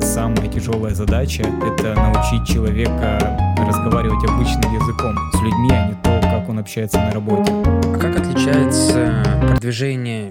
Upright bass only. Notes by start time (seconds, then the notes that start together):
Already playing: A#1
0.54 F2
0.89 F2
1.07 D#2
1.96 A#1
2.49 C#2
3.38 F#2
3.91 B1
4.80 D#2
5.33 F2
5.69 F2
6.05 F2
6.23 F2
6.94 F2
7.64 F2
8.17 F2
9.06 C2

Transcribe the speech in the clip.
самая тяжелая задача– это научить человека разговаривать обычным языком с людьми, а не то, как он общается на работе. А как отличается продвижение